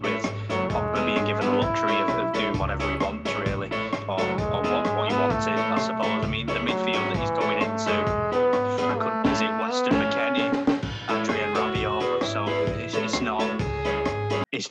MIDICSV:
0, 0, Header, 1, 7, 480
1, 0, Start_track
1, 0, Key_signature, 3, "major"
1, 0, Tempo, 460476
1, 1688, Time_signature, 4, 2, 24, 8
1, 15051, End_track
2, 0, Start_track
2, 0, Title_t, "Clean electric guitar"
2, 0, Program_c, 0, 27
2, 38, Note_on_c, 0, 64, 86
2, 45, Note_on_c, 0, 69, 86
2, 50, Note_on_c, 0, 73, 91
2, 168, Note_off_c, 0, 64, 0
2, 172, Note_off_c, 0, 69, 0
2, 174, Note_off_c, 0, 73, 0
2, 515, Note_on_c, 0, 64, 72
2, 526, Note_on_c, 0, 69, 81
2, 530, Note_on_c, 0, 73, 87
2, 647, Note_off_c, 0, 64, 0
2, 652, Note_off_c, 0, 69, 0
2, 654, Note_off_c, 0, 73, 0
2, 993, Note_on_c, 0, 59, 79
2, 1004, Note_on_c, 0, 64, 84
2, 1008, Note_on_c, 0, 68, 84
2, 1126, Note_off_c, 0, 59, 0
2, 1131, Note_off_c, 0, 64, 0
2, 1133, Note_off_c, 0, 68, 0
2, 1468, Note_on_c, 0, 59, 90
2, 1476, Note_on_c, 0, 64, 91
2, 1480, Note_on_c, 0, 68, 99
2, 1604, Note_off_c, 0, 59, 0
2, 1607, Note_off_c, 0, 64, 0
2, 1609, Note_off_c, 0, 68, 0
2, 1951, Note_on_c, 0, 64, 78
2, 1958, Note_on_c, 0, 69, 84
2, 1965, Note_on_c, 0, 73, 93
2, 2085, Note_off_c, 0, 64, 0
2, 2088, Note_off_c, 0, 69, 0
2, 2092, Note_off_c, 0, 73, 0
2, 2435, Note_on_c, 0, 64, 82
2, 2444, Note_on_c, 0, 69, 88
2, 2449, Note_on_c, 0, 73, 100
2, 2567, Note_off_c, 0, 64, 0
2, 2571, Note_off_c, 0, 69, 0
2, 2574, Note_off_c, 0, 73, 0
2, 2914, Note_on_c, 0, 64, 74
2, 2922, Note_on_c, 0, 68, 85
2, 2927, Note_on_c, 0, 73, 80
2, 3046, Note_off_c, 0, 64, 0
2, 3050, Note_off_c, 0, 68, 0
2, 3053, Note_off_c, 0, 73, 0
2, 3390, Note_on_c, 0, 64, 79
2, 3396, Note_on_c, 0, 68, 80
2, 3402, Note_on_c, 0, 73, 89
2, 3525, Note_off_c, 0, 64, 0
2, 3528, Note_off_c, 0, 68, 0
2, 3531, Note_off_c, 0, 73, 0
2, 3868, Note_on_c, 0, 64, 88
2, 3875, Note_on_c, 0, 69, 84
2, 3884, Note_on_c, 0, 73, 94
2, 4004, Note_off_c, 0, 64, 0
2, 4007, Note_off_c, 0, 69, 0
2, 4011, Note_off_c, 0, 73, 0
2, 4352, Note_on_c, 0, 64, 78
2, 4362, Note_on_c, 0, 69, 84
2, 4366, Note_on_c, 0, 73, 81
2, 4486, Note_off_c, 0, 64, 0
2, 4490, Note_off_c, 0, 69, 0
2, 4493, Note_off_c, 0, 73, 0
2, 4833, Note_on_c, 0, 59, 77
2, 4839, Note_on_c, 0, 64, 84
2, 4845, Note_on_c, 0, 68, 86
2, 4966, Note_off_c, 0, 59, 0
2, 4969, Note_off_c, 0, 64, 0
2, 4972, Note_off_c, 0, 68, 0
2, 5314, Note_on_c, 0, 59, 82
2, 5324, Note_on_c, 0, 64, 93
2, 5329, Note_on_c, 0, 68, 99
2, 5447, Note_off_c, 0, 59, 0
2, 5452, Note_off_c, 0, 64, 0
2, 5454, Note_off_c, 0, 68, 0
2, 5800, Note_on_c, 0, 64, 81
2, 5805, Note_on_c, 0, 69, 84
2, 5812, Note_on_c, 0, 73, 96
2, 5930, Note_off_c, 0, 64, 0
2, 5933, Note_off_c, 0, 69, 0
2, 5936, Note_off_c, 0, 73, 0
2, 6280, Note_on_c, 0, 64, 88
2, 6288, Note_on_c, 0, 69, 90
2, 6293, Note_on_c, 0, 73, 89
2, 6410, Note_off_c, 0, 64, 0
2, 6414, Note_off_c, 0, 69, 0
2, 6417, Note_off_c, 0, 73, 0
2, 6752, Note_on_c, 0, 64, 92
2, 6762, Note_on_c, 0, 68, 86
2, 6767, Note_on_c, 0, 73, 93
2, 6886, Note_off_c, 0, 64, 0
2, 6891, Note_off_c, 0, 68, 0
2, 6893, Note_off_c, 0, 73, 0
2, 7231, Note_on_c, 0, 64, 75
2, 7242, Note_on_c, 0, 68, 90
2, 7249, Note_on_c, 0, 73, 102
2, 7366, Note_off_c, 0, 64, 0
2, 7371, Note_off_c, 0, 68, 0
2, 7374, Note_off_c, 0, 73, 0
2, 7717, Note_on_c, 0, 64, 77
2, 7724, Note_on_c, 0, 69, 88
2, 7731, Note_on_c, 0, 73, 89
2, 7849, Note_off_c, 0, 64, 0
2, 7852, Note_off_c, 0, 69, 0
2, 7856, Note_off_c, 0, 73, 0
2, 8195, Note_on_c, 0, 64, 81
2, 8205, Note_on_c, 0, 69, 85
2, 8210, Note_on_c, 0, 73, 82
2, 8328, Note_off_c, 0, 64, 0
2, 8333, Note_off_c, 0, 69, 0
2, 8335, Note_off_c, 0, 73, 0
2, 8670, Note_on_c, 0, 64, 77
2, 8678, Note_on_c, 0, 68, 72
2, 8686, Note_on_c, 0, 71, 84
2, 8805, Note_off_c, 0, 64, 0
2, 8810, Note_off_c, 0, 68, 0
2, 8813, Note_off_c, 0, 71, 0
2, 9151, Note_on_c, 0, 64, 73
2, 9156, Note_on_c, 0, 68, 86
2, 9163, Note_on_c, 0, 71, 85
2, 9286, Note_off_c, 0, 64, 0
2, 9289, Note_off_c, 0, 68, 0
2, 9292, Note_off_c, 0, 71, 0
2, 9634, Note_on_c, 0, 64, 105
2, 9639, Note_on_c, 0, 69, 98
2, 9647, Note_on_c, 0, 73, 103
2, 9779, Note_off_c, 0, 64, 0
2, 9782, Note_off_c, 0, 69, 0
2, 9787, Note_off_c, 0, 73, 0
2, 10324, Note_on_c, 0, 64, 97
2, 10333, Note_on_c, 0, 69, 97
2, 10337, Note_on_c, 0, 73, 93
2, 10511, Note_off_c, 0, 64, 0
2, 10516, Note_off_c, 0, 69, 0
2, 10518, Note_off_c, 0, 73, 0
2, 11563, Note_on_c, 0, 64, 83
2, 11568, Note_on_c, 0, 69, 89
2, 11577, Note_on_c, 0, 73, 99
2, 11693, Note_off_c, 0, 64, 0
2, 11695, Note_off_c, 0, 69, 0
2, 11700, Note_off_c, 0, 73, 0
2, 12038, Note_on_c, 0, 64, 81
2, 12042, Note_on_c, 0, 69, 91
2, 12049, Note_on_c, 0, 73, 97
2, 12170, Note_off_c, 0, 64, 0
2, 12172, Note_off_c, 0, 69, 0
2, 12176, Note_off_c, 0, 73, 0
2, 12515, Note_on_c, 0, 64, 76
2, 12523, Note_on_c, 0, 68, 72
2, 12533, Note_on_c, 0, 71, 82
2, 12649, Note_off_c, 0, 64, 0
2, 12653, Note_off_c, 0, 68, 0
2, 12658, Note_off_c, 0, 71, 0
2, 12997, Note_on_c, 0, 64, 80
2, 13003, Note_on_c, 0, 68, 92
2, 13013, Note_on_c, 0, 71, 92
2, 13130, Note_off_c, 0, 64, 0
2, 13133, Note_off_c, 0, 68, 0
2, 13137, Note_off_c, 0, 71, 0
2, 13482, Note_on_c, 0, 64, 79
2, 13486, Note_on_c, 0, 69, 82
2, 13495, Note_on_c, 0, 73, 90
2, 13612, Note_off_c, 0, 64, 0
2, 13614, Note_off_c, 0, 69, 0
2, 13619, Note_off_c, 0, 73, 0
2, 13956, Note_on_c, 0, 64, 79
2, 13963, Note_on_c, 0, 69, 80
2, 13969, Note_on_c, 0, 73, 85
2, 14089, Note_off_c, 0, 64, 0
2, 14093, Note_off_c, 0, 69, 0
2, 14096, Note_off_c, 0, 73, 0
2, 14440, Note_on_c, 0, 64, 85
2, 14446, Note_on_c, 0, 68, 89
2, 14453, Note_on_c, 0, 73, 100
2, 14571, Note_off_c, 0, 64, 0
2, 14574, Note_off_c, 0, 68, 0
2, 14577, Note_off_c, 0, 73, 0
2, 14913, Note_on_c, 0, 64, 82
2, 14922, Note_on_c, 0, 68, 89
2, 14928, Note_on_c, 0, 73, 94
2, 15048, Note_off_c, 0, 64, 0
2, 15051, Note_off_c, 0, 68, 0
2, 15051, Note_off_c, 0, 73, 0
2, 15051, End_track
3, 0, Start_track
3, 0, Title_t, "Alto saxophone"
3, 0, Program_c, 1, 65
3, 11566, Note_on_c, 1, 64, 91
3, 11765, Note_on_c, 1, 68, 102
3, 11781, Note_off_c, 1, 64, 0
3, 12032, Note_on_c, 1, 66, 111
3, 12048, Note_off_c, 1, 68, 0
3, 12731, Note_on_c, 1, 64, 86
3, 12747, Note_off_c, 1, 66, 0
3, 13482, Note_off_c, 1, 64, 0
3, 13702, Note_on_c, 1, 66, 81
3, 14144, Note_off_c, 1, 66, 0
3, 14176, Note_on_c, 1, 68, 92
3, 15051, Note_off_c, 1, 68, 0
3, 15051, End_track
4, 0, Start_track
4, 0, Title_t, "Trombone"
4, 0, Program_c, 2, 57
4, 527, Note_on_c, 2, 54, 80
4, 734, Note_on_c, 2, 56, 89
4, 749, Note_off_c, 2, 54, 0
4, 1484, Note_on_c, 2, 59, 101
4, 1500, Note_off_c, 2, 56, 0
4, 1697, Note_on_c, 2, 64, 101
4, 1713, Note_off_c, 2, 59, 0
4, 2653, Note_off_c, 2, 64, 0
4, 4356, Note_on_c, 2, 54, 84
4, 4565, Note_on_c, 2, 56, 96
4, 4580, Note_off_c, 2, 54, 0
4, 5321, Note_on_c, 2, 59, 108
4, 5337, Note_off_c, 2, 56, 0
4, 5533, Note_on_c, 2, 57, 97
4, 5548, Note_off_c, 2, 59, 0
4, 6491, Note_off_c, 2, 57, 0
4, 6982, Note_on_c, 2, 54, 87
4, 7468, Note_on_c, 2, 52, 91
4, 7484, Note_off_c, 2, 54, 0
4, 7934, Note_on_c, 2, 57, 91
4, 7950, Note_off_c, 2, 52, 0
4, 8212, Note_on_c, 2, 56, 99
4, 8227, Note_off_c, 2, 57, 0
4, 8672, Note_off_c, 2, 56, 0
4, 8678, Note_on_c, 2, 59, 99
4, 9126, Note_off_c, 2, 59, 0
4, 9162, Note_on_c, 2, 59, 96
4, 9368, Note_on_c, 2, 57, 99
4, 9384, Note_off_c, 2, 59, 0
4, 9628, Note_off_c, 2, 57, 0
4, 9634, Note_on_c, 2, 57, 109
4, 10119, Note_on_c, 2, 59, 106
4, 10134, Note_off_c, 2, 57, 0
4, 10342, Note_on_c, 2, 61, 103
4, 10357, Note_off_c, 2, 59, 0
4, 11087, Note_off_c, 2, 61, 0
4, 15051, End_track
5, 0, Start_track
5, 0, Title_t, "Upright bass"
5, 0, Program_c, 3, 32
5, 0, Note_on_c, 3, 33, 106
5, 179, Note_off_c, 3, 33, 0
5, 255, Note_on_c, 3, 32, 93
5, 482, Note_off_c, 3, 32, 0
5, 522, Note_on_c, 3, 30, 100
5, 698, Note_off_c, 3, 30, 0
5, 732, Note_on_c, 3, 28, 101
5, 1138, Note_off_c, 3, 28, 0
5, 1218, Note_on_c, 3, 32, 97
5, 1444, Note_off_c, 3, 32, 0
5, 1484, Note_on_c, 3, 32, 83
5, 1659, Note_off_c, 3, 32, 0
5, 1692, Note_on_c, 3, 33, 105
5, 2098, Note_off_c, 3, 33, 0
5, 2174, Note_on_c, 3, 35, 94
5, 2401, Note_off_c, 3, 35, 0
5, 2446, Note_on_c, 3, 33, 88
5, 2621, Note_off_c, 3, 33, 0
5, 2655, Note_on_c, 3, 37, 111
5, 3060, Note_off_c, 3, 37, 0
5, 3137, Note_on_c, 3, 38, 85
5, 3363, Note_off_c, 3, 38, 0
5, 3406, Note_on_c, 3, 32, 81
5, 3581, Note_off_c, 3, 32, 0
5, 3612, Note_on_c, 3, 33, 102
5, 4019, Note_off_c, 3, 33, 0
5, 4095, Note_on_c, 3, 32, 89
5, 4322, Note_off_c, 3, 32, 0
5, 4363, Note_on_c, 3, 30, 90
5, 4540, Note_off_c, 3, 30, 0
5, 4570, Note_on_c, 3, 28, 99
5, 4977, Note_off_c, 3, 28, 0
5, 5053, Note_on_c, 3, 32, 99
5, 5281, Note_off_c, 3, 32, 0
5, 5322, Note_on_c, 3, 32, 89
5, 5499, Note_off_c, 3, 32, 0
5, 5531, Note_on_c, 3, 33, 110
5, 5938, Note_off_c, 3, 33, 0
5, 6013, Note_on_c, 3, 35, 91
5, 6241, Note_off_c, 3, 35, 0
5, 6284, Note_on_c, 3, 33, 85
5, 6460, Note_off_c, 3, 33, 0
5, 6493, Note_on_c, 3, 37, 101
5, 6899, Note_off_c, 3, 37, 0
5, 6975, Note_on_c, 3, 38, 89
5, 7202, Note_off_c, 3, 38, 0
5, 7248, Note_on_c, 3, 32, 78
5, 7423, Note_off_c, 3, 32, 0
5, 7452, Note_on_c, 3, 33, 98
5, 7859, Note_off_c, 3, 33, 0
5, 7935, Note_on_c, 3, 32, 87
5, 8163, Note_off_c, 3, 32, 0
5, 8207, Note_on_c, 3, 30, 102
5, 8382, Note_off_c, 3, 30, 0
5, 8412, Note_on_c, 3, 28, 103
5, 8819, Note_off_c, 3, 28, 0
5, 8896, Note_on_c, 3, 32, 95
5, 9124, Note_off_c, 3, 32, 0
5, 9172, Note_on_c, 3, 32, 87
5, 9345, Note_off_c, 3, 32, 0
5, 9643, Note_on_c, 3, 33, 102
5, 9785, Note_off_c, 3, 33, 0
5, 10333, Note_on_c, 3, 33, 106
5, 10516, Note_off_c, 3, 33, 0
5, 11293, Note_on_c, 3, 33, 108
5, 11700, Note_off_c, 3, 33, 0
5, 11778, Note_on_c, 3, 30, 83
5, 12183, Note_off_c, 3, 30, 0
5, 12253, Note_on_c, 3, 28, 95
5, 12660, Note_off_c, 3, 28, 0
5, 12740, Note_on_c, 3, 32, 87
5, 13144, Note_off_c, 3, 32, 0
5, 13213, Note_on_c, 3, 33, 106
5, 13620, Note_off_c, 3, 33, 0
5, 13698, Note_on_c, 3, 38, 89
5, 14103, Note_off_c, 3, 38, 0
5, 14173, Note_on_c, 3, 37, 99
5, 14654, Note_on_c, 3, 32, 95
5, 14670, Note_off_c, 3, 37, 0
5, 15051, Note_off_c, 3, 32, 0
5, 15051, End_track
6, 0, Start_track
6, 0, Title_t, "Muted clean electric guitar strokes"
6, 1198, Note_on_c, 9, 29, 40
6, 1303, Note_off_c, 9, 29, 0
6, 5046, Note_on_c, 9, 29, 38
6, 5150, Note_off_c, 9, 29, 0
6, 8882, Note_on_c, 9, 29, 41
6, 8987, Note_off_c, 9, 29, 0
6, 15051, End_track
7, 0, Start_track
7, 0, Title_t, "Drums"
7, 42, Note_on_c, 9, 42, 74
7, 146, Note_off_c, 9, 42, 0
7, 250, Note_on_c, 9, 37, 110
7, 252, Note_on_c, 9, 42, 81
7, 354, Note_off_c, 9, 37, 0
7, 356, Note_off_c, 9, 42, 0
7, 520, Note_on_c, 9, 42, 106
7, 624, Note_off_c, 9, 42, 0
7, 729, Note_on_c, 9, 36, 102
7, 730, Note_on_c, 9, 42, 84
7, 833, Note_off_c, 9, 36, 0
7, 834, Note_off_c, 9, 42, 0
7, 994, Note_on_c, 9, 42, 84
7, 1099, Note_off_c, 9, 42, 0
7, 1209, Note_on_c, 9, 42, 83
7, 1211, Note_on_c, 9, 37, 110
7, 1314, Note_off_c, 9, 42, 0
7, 1316, Note_off_c, 9, 37, 0
7, 1472, Note_on_c, 9, 42, 100
7, 1576, Note_off_c, 9, 42, 0
7, 1586, Note_on_c, 9, 37, 66
7, 1687, Note_on_c, 9, 42, 73
7, 1688, Note_on_c, 9, 36, 108
7, 1690, Note_off_c, 9, 37, 0
7, 1791, Note_off_c, 9, 42, 0
7, 1792, Note_off_c, 9, 36, 0
7, 1959, Note_on_c, 9, 42, 78
7, 2063, Note_off_c, 9, 42, 0
7, 2169, Note_on_c, 9, 37, 106
7, 2170, Note_on_c, 9, 42, 73
7, 2273, Note_off_c, 9, 37, 0
7, 2274, Note_off_c, 9, 42, 0
7, 2440, Note_on_c, 9, 42, 102
7, 2544, Note_off_c, 9, 42, 0
7, 2649, Note_on_c, 9, 36, 103
7, 2651, Note_on_c, 9, 42, 77
7, 2753, Note_off_c, 9, 36, 0
7, 2755, Note_off_c, 9, 42, 0
7, 2919, Note_on_c, 9, 42, 88
7, 3023, Note_off_c, 9, 42, 0
7, 3130, Note_on_c, 9, 42, 80
7, 3132, Note_on_c, 9, 37, 108
7, 3234, Note_off_c, 9, 42, 0
7, 3236, Note_off_c, 9, 37, 0
7, 3391, Note_on_c, 9, 42, 102
7, 3496, Note_off_c, 9, 42, 0
7, 3606, Note_on_c, 9, 42, 69
7, 3607, Note_on_c, 9, 36, 108
7, 3710, Note_off_c, 9, 42, 0
7, 3712, Note_off_c, 9, 36, 0
7, 3879, Note_on_c, 9, 42, 78
7, 3984, Note_off_c, 9, 42, 0
7, 4092, Note_on_c, 9, 37, 110
7, 4094, Note_on_c, 9, 42, 76
7, 4197, Note_off_c, 9, 37, 0
7, 4198, Note_off_c, 9, 42, 0
7, 4360, Note_on_c, 9, 42, 101
7, 4464, Note_off_c, 9, 42, 0
7, 4568, Note_on_c, 9, 36, 109
7, 4571, Note_on_c, 9, 42, 76
7, 4672, Note_off_c, 9, 36, 0
7, 4675, Note_off_c, 9, 42, 0
7, 4836, Note_on_c, 9, 42, 86
7, 4941, Note_off_c, 9, 42, 0
7, 5051, Note_on_c, 9, 42, 78
7, 5053, Note_on_c, 9, 37, 104
7, 5155, Note_off_c, 9, 42, 0
7, 5157, Note_off_c, 9, 37, 0
7, 5311, Note_on_c, 9, 42, 100
7, 5415, Note_off_c, 9, 42, 0
7, 5528, Note_on_c, 9, 36, 108
7, 5530, Note_on_c, 9, 42, 72
7, 5632, Note_off_c, 9, 36, 0
7, 5634, Note_off_c, 9, 42, 0
7, 5800, Note_on_c, 9, 42, 72
7, 5905, Note_off_c, 9, 42, 0
7, 6010, Note_on_c, 9, 37, 109
7, 6012, Note_on_c, 9, 42, 74
7, 6114, Note_off_c, 9, 37, 0
7, 6116, Note_off_c, 9, 42, 0
7, 6282, Note_on_c, 9, 42, 100
7, 6386, Note_off_c, 9, 42, 0
7, 6489, Note_on_c, 9, 36, 109
7, 6490, Note_on_c, 9, 42, 78
7, 6593, Note_off_c, 9, 36, 0
7, 6594, Note_off_c, 9, 42, 0
7, 6756, Note_on_c, 9, 42, 89
7, 6860, Note_off_c, 9, 42, 0
7, 6966, Note_on_c, 9, 42, 81
7, 6968, Note_on_c, 9, 37, 101
7, 7070, Note_off_c, 9, 42, 0
7, 7072, Note_off_c, 9, 37, 0
7, 7226, Note_on_c, 9, 42, 105
7, 7330, Note_off_c, 9, 42, 0
7, 7344, Note_on_c, 9, 37, 73
7, 7444, Note_on_c, 9, 42, 74
7, 7447, Note_on_c, 9, 36, 115
7, 7448, Note_off_c, 9, 37, 0
7, 7548, Note_off_c, 9, 42, 0
7, 7551, Note_off_c, 9, 36, 0
7, 7720, Note_on_c, 9, 42, 75
7, 7824, Note_off_c, 9, 42, 0
7, 7930, Note_on_c, 9, 37, 110
7, 7932, Note_on_c, 9, 42, 79
7, 8035, Note_off_c, 9, 37, 0
7, 8036, Note_off_c, 9, 42, 0
7, 8203, Note_on_c, 9, 42, 102
7, 8307, Note_off_c, 9, 42, 0
7, 8409, Note_on_c, 9, 36, 107
7, 8411, Note_on_c, 9, 42, 76
7, 8513, Note_off_c, 9, 36, 0
7, 8515, Note_off_c, 9, 42, 0
7, 8676, Note_on_c, 9, 42, 85
7, 8780, Note_off_c, 9, 42, 0
7, 8890, Note_on_c, 9, 42, 83
7, 8892, Note_on_c, 9, 37, 108
7, 8994, Note_off_c, 9, 42, 0
7, 8996, Note_off_c, 9, 37, 0
7, 9150, Note_on_c, 9, 42, 100
7, 9254, Note_off_c, 9, 42, 0
7, 9267, Note_on_c, 9, 37, 69
7, 9371, Note_off_c, 9, 37, 0
7, 9638, Note_on_c, 9, 38, 104
7, 9638, Note_on_c, 9, 49, 75
7, 9639, Note_on_c, 9, 36, 113
7, 9742, Note_off_c, 9, 38, 0
7, 9742, Note_off_c, 9, 49, 0
7, 9744, Note_off_c, 9, 36, 0
7, 10330, Note_on_c, 9, 38, 104
7, 10330, Note_on_c, 9, 49, 82
7, 10331, Note_on_c, 9, 36, 108
7, 10435, Note_off_c, 9, 36, 0
7, 10435, Note_off_c, 9, 38, 0
7, 10435, Note_off_c, 9, 49, 0
7, 10812, Note_on_c, 9, 38, 52
7, 10916, Note_off_c, 9, 38, 0
7, 10969, Note_on_c, 9, 38, 68
7, 11073, Note_off_c, 9, 38, 0
7, 11126, Note_on_c, 9, 38, 112
7, 11230, Note_off_c, 9, 38, 0
7, 11284, Note_on_c, 9, 49, 100
7, 11289, Note_on_c, 9, 36, 118
7, 11388, Note_off_c, 9, 49, 0
7, 11393, Note_off_c, 9, 36, 0
7, 11555, Note_on_c, 9, 42, 79
7, 11659, Note_off_c, 9, 42, 0
7, 11768, Note_on_c, 9, 37, 109
7, 11770, Note_on_c, 9, 42, 78
7, 11873, Note_off_c, 9, 37, 0
7, 11874, Note_off_c, 9, 42, 0
7, 12036, Note_on_c, 9, 42, 99
7, 12141, Note_off_c, 9, 42, 0
7, 12245, Note_on_c, 9, 42, 78
7, 12249, Note_on_c, 9, 36, 109
7, 12349, Note_off_c, 9, 42, 0
7, 12353, Note_off_c, 9, 36, 0
7, 12510, Note_on_c, 9, 42, 89
7, 12614, Note_off_c, 9, 42, 0
7, 12727, Note_on_c, 9, 42, 77
7, 12729, Note_on_c, 9, 37, 102
7, 12832, Note_off_c, 9, 42, 0
7, 12834, Note_off_c, 9, 37, 0
7, 12991, Note_on_c, 9, 46, 62
7, 13096, Note_off_c, 9, 46, 0
7, 13206, Note_on_c, 9, 42, 72
7, 13210, Note_on_c, 9, 36, 110
7, 13310, Note_off_c, 9, 42, 0
7, 13314, Note_off_c, 9, 36, 0
7, 13480, Note_on_c, 9, 42, 78
7, 13584, Note_off_c, 9, 42, 0
7, 13690, Note_on_c, 9, 37, 115
7, 13691, Note_on_c, 9, 42, 77
7, 13794, Note_off_c, 9, 37, 0
7, 13796, Note_off_c, 9, 42, 0
7, 13963, Note_on_c, 9, 42, 102
7, 14067, Note_off_c, 9, 42, 0
7, 14170, Note_on_c, 9, 36, 111
7, 14172, Note_on_c, 9, 42, 83
7, 14274, Note_off_c, 9, 36, 0
7, 14276, Note_off_c, 9, 42, 0
7, 14433, Note_on_c, 9, 42, 91
7, 14537, Note_off_c, 9, 42, 0
7, 14650, Note_on_c, 9, 42, 88
7, 14652, Note_on_c, 9, 37, 110
7, 14754, Note_off_c, 9, 42, 0
7, 14756, Note_off_c, 9, 37, 0
7, 14906, Note_on_c, 9, 42, 108
7, 15010, Note_off_c, 9, 42, 0
7, 15051, End_track
0, 0, End_of_file